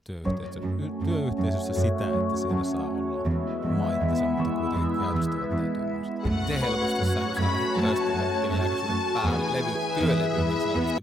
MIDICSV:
0, 0, Header, 1, 7, 480
1, 0, Start_track
1, 0, Key_signature, 3, "minor"
1, 0, Tempo, 750000
1, 163, Time_signature, 4, 2, 24, 8
1, 7028, End_track
2, 0, Start_track
2, 0, Title_t, "Felt piano"
2, 0, Program_c, 0, 0
2, 162, Note_on_c, 0, 85, 21
2, 166, Note_on_c, 0, 73, 24
2, 261, Control_c, 0, 64, 127
2, 1577, Note_off_c, 0, 85, 0
2, 1579, Note_off_c, 0, 73, 0
2, 2094, Control_c, 0, 64, 0
2, 2209, Control_c, 0, 64, 127
2, 2815, Note_on_c, 0, 85, 34
2, 3983, Note_off_c, 0, 85, 0
2, 4013, Control_c, 0, 64, 0
2, 4103, Control_c, 0, 64, 127
2, 4235, Note_on_c, 0, 83, 35
2, 4236, Note_on_c, 0, 71, 33
2, 4714, Note_on_c, 0, 92, 31
2, 5653, Note_off_c, 0, 83, 0
2, 5654, Note_off_c, 0, 71, 0
2, 5935, Control_c, 0, 64, 0
2, 6027, Control_c, 0, 64, 127
2, 6133, Note_off_c, 0, 92, 0
2, 7028, End_track
3, 0, Start_track
3, 0, Title_t, "Violin section"
3, 0, Program_c, 1, 48
3, 3997, Note_on_c, 1, 78, 62
3, 4694, Note_off_c, 1, 78, 0
3, 4726, Note_on_c, 1, 83, 56
3, 4960, Note_off_c, 1, 83, 0
3, 4966, Note_on_c, 1, 81, 49
3, 5438, Note_off_c, 1, 81, 0
3, 5445, Note_on_c, 1, 81, 60
3, 5914, Note_off_c, 1, 81, 0
3, 5926, Note_on_c, 1, 80, 62
3, 6403, Note_on_c, 1, 76, 72
3, 6404, Note_off_c, 1, 80, 0
3, 7028, Note_off_c, 1, 76, 0
3, 7028, End_track
4, 0, Start_track
4, 0, Title_t, "Analog synth pad"
4, 0, Program_c, 2, 89
4, 163, Note_on_c, 2, 57, 59
4, 163, Note_on_c, 2, 61, 54
4, 163, Note_on_c, 2, 73, 59
4, 164, Note_on_c, 2, 66, 52
4, 2057, Note_off_c, 2, 57, 0
4, 2057, Note_off_c, 2, 61, 0
4, 2057, Note_off_c, 2, 66, 0
4, 2057, Note_off_c, 2, 73, 0
4, 2075, Note_on_c, 2, 56, 60
4, 2076, Note_on_c, 2, 64, 59
4, 2077, Note_on_c, 2, 76, 59
4, 2081, Note_on_c, 2, 59, 62
4, 3999, Note_off_c, 2, 56, 0
4, 3999, Note_off_c, 2, 64, 0
4, 3999, Note_on_c, 2, 57, 62
4, 3999, Note_on_c, 2, 66, 62
4, 4000, Note_off_c, 2, 76, 0
4, 4000, Note_on_c, 2, 61, 59
4, 4001, Note_off_c, 2, 59, 0
4, 4001, Note_on_c, 2, 73, 58
4, 5895, Note_off_c, 2, 57, 0
4, 5895, Note_off_c, 2, 61, 0
4, 5895, Note_off_c, 2, 66, 0
4, 5896, Note_off_c, 2, 73, 0
4, 5924, Note_on_c, 2, 52, 53
4, 5924, Note_on_c, 2, 64, 59
4, 5926, Note_on_c, 2, 68, 61
4, 5926, Note_on_c, 2, 71, 57
4, 7028, Note_off_c, 2, 52, 0
4, 7028, Note_off_c, 2, 64, 0
4, 7028, Note_off_c, 2, 68, 0
4, 7028, Note_off_c, 2, 71, 0
4, 7028, End_track
5, 0, Start_track
5, 0, Title_t, "Viola section"
5, 0, Program_c, 3, 48
5, 4001, Note_on_c, 3, 57, 45
5, 4001, Note_on_c, 3, 66, 42
5, 4225, Note_off_c, 3, 57, 0
5, 4481, Note_on_c, 3, 57, 29
5, 4532, Note_off_c, 3, 57, 0
5, 4724, Note_on_c, 3, 57, 34
5, 4775, Note_off_c, 3, 57, 0
5, 4960, Note_on_c, 3, 57, 46
5, 5184, Note_off_c, 3, 57, 0
5, 5199, Note_on_c, 3, 57, 36
5, 5250, Note_off_c, 3, 57, 0
5, 5437, Note_on_c, 3, 57, 37
5, 5489, Note_off_c, 3, 57, 0
5, 5678, Note_on_c, 3, 57, 32
5, 5729, Note_off_c, 3, 57, 0
5, 5896, Note_off_c, 3, 66, 0
5, 5915, Note_on_c, 3, 68, 47
5, 5916, Note_on_c, 3, 59, 42
5, 6142, Note_off_c, 3, 59, 0
5, 6400, Note_on_c, 3, 59, 31
5, 6451, Note_off_c, 3, 59, 0
5, 6638, Note_on_c, 3, 59, 39
5, 6689, Note_off_c, 3, 59, 0
5, 6878, Note_on_c, 3, 59, 50
5, 7028, Note_off_c, 3, 59, 0
5, 7028, Note_off_c, 3, 68, 0
5, 7028, End_track
6, 0, Start_track
6, 0, Title_t, "Cello section"
6, 0, Program_c, 4, 48
6, 162, Note_on_c, 4, 42, 37
6, 213, Note_off_c, 4, 42, 0
6, 403, Note_on_c, 4, 42, 29
6, 454, Note_off_c, 4, 42, 0
6, 646, Note_on_c, 4, 42, 27
6, 697, Note_off_c, 4, 42, 0
6, 884, Note_on_c, 4, 42, 29
6, 935, Note_off_c, 4, 42, 0
6, 1125, Note_on_c, 4, 42, 46
6, 1176, Note_off_c, 4, 42, 0
6, 1364, Note_on_c, 4, 42, 28
6, 1415, Note_off_c, 4, 42, 0
6, 1601, Note_on_c, 4, 42, 42
6, 1652, Note_off_c, 4, 42, 0
6, 2086, Note_on_c, 4, 40, 51
6, 2137, Note_off_c, 4, 40, 0
6, 2328, Note_on_c, 4, 40, 36
6, 2379, Note_off_c, 4, 40, 0
6, 2568, Note_on_c, 4, 40, 39
6, 2620, Note_off_c, 4, 40, 0
6, 2805, Note_on_c, 4, 40, 37
6, 2856, Note_off_c, 4, 40, 0
6, 3042, Note_on_c, 4, 40, 57
6, 3093, Note_off_c, 4, 40, 0
6, 3283, Note_on_c, 4, 40, 35
6, 3335, Note_off_c, 4, 40, 0
6, 3527, Note_on_c, 4, 40, 41
6, 3578, Note_off_c, 4, 40, 0
6, 4004, Note_on_c, 4, 42, 44
6, 4055, Note_off_c, 4, 42, 0
6, 4488, Note_on_c, 4, 42, 31
6, 4539, Note_off_c, 4, 42, 0
6, 4726, Note_on_c, 4, 42, 30
6, 4777, Note_off_c, 4, 42, 0
6, 4965, Note_on_c, 4, 42, 49
6, 5016, Note_off_c, 4, 42, 0
6, 5208, Note_on_c, 4, 42, 30
6, 5259, Note_off_c, 4, 42, 0
6, 5446, Note_on_c, 4, 42, 34
6, 5498, Note_off_c, 4, 42, 0
6, 5686, Note_on_c, 4, 42, 31
6, 5737, Note_off_c, 4, 42, 0
6, 5926, Note_on_c, 4, 40, 50
6, 5978, Note_off_c, 4, 40, 0
6, 6406, Note_on_c, 4, 40, 37
6, 6457, Note_off_c, 4, 40, 0
6, 6647, Note_on_c, 4, 40, 32
6, 6698, Note_off_c, 4, 40, 0
6, 6887, Note_on_c, 4, 40, 55
6, 6938, Note_off_c, 4, 40, 0
6, 7028, End_track
7, 0, Start_track
7, 0, Title_t, "Taiko and cinematic ensemble drums"
7, 4004, Note_on_c, 9, 41, 41
7, 4068, Note_off_c, 9, 41, 0
7, 7028, End_track
0, 0, End_of_file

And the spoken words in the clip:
työyhteisössä, työyhteisössä sitä, että siellä saa olla oma itsensä, mutta kuitenkin käytöstävät täytyy muistaa. Miten helposti sä, kun sä lähdet töistä kotiin, niin jääkö sulle pää, levy, työlevy niin sanotusti